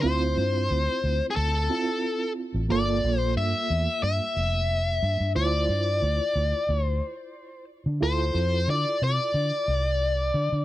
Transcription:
0.02 0.35 D2 medium
0.02 1.66 C4 medium
0.02 1.67 E4 medium
0.02 1.67 F4 medium
0.02 1.25 C5 medium
0.37 0.68 G2 medium
0.71 0.87 D2 medium
1.04 1.20 D2 medium
1.30 1.36 G#4 medium
1.36 1.68 D2 medium
1.36 2.32 A4 medium
1.70 2.70 C4 soft
1.70 2.70 E4 soft
1.70 2.69 F4 soft
2.54 2.69 A1 medium
2.69 3.01 G1 medium
2.69 5.31 A#3 medium
2.69 5.32 F4 medium
2.69 5.32 A4 medium
2.69 3.18 D5 medium
3.04 3.34 A#1 medium
3.18 3.33 C5 medium
3.37 3.53 G2 medium
3.37 4.02 E5 loud
3.70 3.86 E2 medium
4.03 4.19 G2 medium
4.03 5.32 E5 loud
4.37 4.99 F1 medium
5.03 5.19 G2 medium
5.20 5.35 G2 medium
5.35 5.67 D2 medium
5.35 7.98 E4 medium
5.35 7.98 F4 medium
5.35 7.98 C5 medium
5.35 6.83 D5 medium
5.69 6.00 G2 medium
6.02 6.19 D2 medium
6.36 6.52 D2 medium
6.69 7.00 D2 loud
6.83 7.65 C5 medium
7.86 8.01 D3 medium
8.01 8.33 D2 medium
8.01 10.63 E4 medium
8.01 10.63 F4 medium
8.01 10.64 A4 medium
8.01 8.70 C5 medium
8.35 8.66 F2 medium
8.68 8.84 D3 medium
8.68 9.03 D5 loud
9.02 9.18 C3 medium
9.02 10.65 D5 medium
9.34 9.51 D3 medium
9.68 10.30 C2 medium
10.34 10.50 D3 medium
10.52 10.65 D3 medium

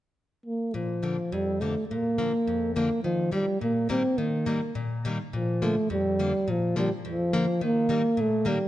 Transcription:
0.46 0.76 A#3 medium
0.74 1.17 A#2 soft
0.74 1.35 F3 medium
1.03 1.16 D3 soft
1.03 1.16 F3 soft
1.03 1.16 A#3 soft
1.32 1.75 F2 medium
1.32 1.62 G3 medium
1.60 1.74 D3 soft
1.60 1.74 F3 soft
1.60 1.87 A3 medium
1.60 1.74 A#3 soft
1.88 2.33 A#2 soft
1.88 2.71 A#3 medium
2.18 2.31 D3 soft
2.18 2.31 F3 soft
2.18 2.31 A#3 medium
2.47 2.90 F2 soft
2.75 2.89 D3 medium
2.75 2.89 F3 soft
2.75 3.02 A#3 medium
2.75 2.88 A#3 medium
3.04 3.30 D#3 soft
3.04 3.31 F3 medium
3.31 3.45 D#3 soft
3.31 3.45 G3 soft
3.31 3.59 G3 medium
3.31 3.45 A#3 soft
3.61 4.03 A#2 medium
3.61 3.88 A#3 medium
3.89 4.02 D#3 medium
3.89 4.02 G3 soft
3.89 4.02 A#3 medium
3.89 4.19 C4 medium
4.18 4.46 D#3 medium
4.18 4.75 A#3 medium
4.46 4.60 D#3 soft
4.46 4.60 G3 soft
4.46 4.59 A#3 soft
4.75 5.18 A#2 medium
5.05 5.18 D#3 medium
5.05 5.18 G3 soft
5.05 5.18 A#3 medium
5.33 5.76 A#2 medium
5.33 5.65 F3 medium
5.62 5.75 D3 soft
5.62 5.75 F3 soft
5.62 5.91 A3 medium
5.62 5.75 A#3 soft
5.90 6.32 F2 medium
5.90 6.51 G3 medium
6.19 6.32 D3 medium
6.19 6.32 F3 soft
6.19 6.32 A#3 medium
6.48 6.89 A#2 soft
6.48 6.77 F3 medium
6.76 6.89 D3 soft
6.76 6.88 F3 soft
6.76 6.91 G3 medium
6.76 6.88 A#3 medium
7.05 7.46 F2 medium
7.09 7.59 F3 medium
7.33 7.45 D3 soft
7.33 7.45 F3 soft
7.33 7.45 A#3 medium
7.61 7.88 D#3 medium
7.61 8.22 A#3 medium
7.89 8.01 D#3 soft
7.89 8.02 G3 soft
7.89 8.02 A#3 medium
8.17 8.59 A#2 medium
8.17 8.49 A3 medium
8.45 8.57 D#3 medium
8.45 8.57 G3 soft
8.45 8.68 G3 medium
8.45 8.58 A#3 medium

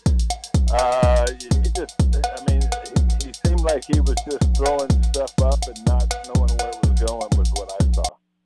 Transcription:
0.06 kick loud
0.06 closed hi-hat medium
0.19 closed hi-hat soft
0.30 closed hi-hat medium
0.30 low woodblock medium
0.44 closed hi-hat soft
0.54 kick loud
0.54 closed hi-hat medium
0.68 closed hi-hat soft
0.79 closed hi-hat medium
0.79 cowbell medium
0.92 closed hi-hat soft
1.03 kick loud
1.03 closed hi-hat medium
1.16 closed hi-hat soft
1.27 closed hi-hat medium
1.40 closed hi-hat soft
1.51 kick loud
1.51 closed hi-hat medium
1.65 closed hi-hat soft
1.75 closed hi-hat medium
1.75 low woodblock medium
1.89 closed hi-hat soft
2.00 kick loud
2.00 closed hi-hat medium
2.13 closed hi-hat soft
2.24 closed hi-hat medium
2.24 cowbell medium
2.24 low woodblock medium
2.37 closed hi-hat soft
2.48 kick loud
2.48 closed hi-hat medium
2.61 closed hi-hat soft
2.72 closed hi-hat medium
2.72 cowbell medium
2.86 closed hi-hat soft
2.96 kick loud
2.96 closed hi-hat medium
3.10 closed hi-hat soft
3.21 closed hi-hat medium
3.34 closed hi-hat soft
3.45 kick loud
3.45 closed hi-hat medium
3.58 closed hi-hat soft
3.69 closed hi-hat medium
3.69 low woodblock medium
3.82 closed hi-hat soft
3.93 kick loud
3.93 closed hi-hat medium
4.07 closed hi-hat soft
4.17 closed hi-hat medium
4.17 low woodblock medium
4.31 closed hi-hat soft
4.41 kick loud
4.41 closed hi-hat medium
4.55 closed hi-hat soft
4.66 closed hi-hat medium
4.66 cowbell medium
4.79 closed hi-hat soft
4.90 kick loud
4.90 closed hi-hat medium
5.03 closed hi-hat soft
5.14 closed hi-hat medium
5.27 closed hi-hat soft
5.38 kick loud
5.38 closed hi-hat medium
5.52 closed hi-hat soft
5.62 closed hi-hat medium
5.62 low woodblock medium
5.76 closed hi-hat soft
5.87 kick loud
5.87 closed hi-hat medium
6.00 closed hi-hat soft
6.11 closed hi-hat medium
6.11 cowbell medium
6.11 low woodblock medium
6.24 closed hi-hat soft
6.35 kick loud
6.35 closed hi-hat medium
6.48 closed hi-hat soft
6.59 closed hi-hat medium
6.59 cowbell medium
6.73 closed hi-hat soft
6.83 kick loud
6.83 closed hi-hat medium
6.97 closed hi-hat soft
7.08 closed hi-hat medium
7.21 closed hi-hat soft
7.21 low woodblock soft
7.32 kick loud
7.32 closed hi-hat medium
7.45 closed hi-hat soft
7.56 closed hi-hat medium
7.56 low woodblock medium
7.69 closed hi-hat soft
7.80 kick loud
7.80 closed hi-hat medium
7.94 closed hi-hat soft
8.04 closed hi-hat medium
8.04 low woodblock medium

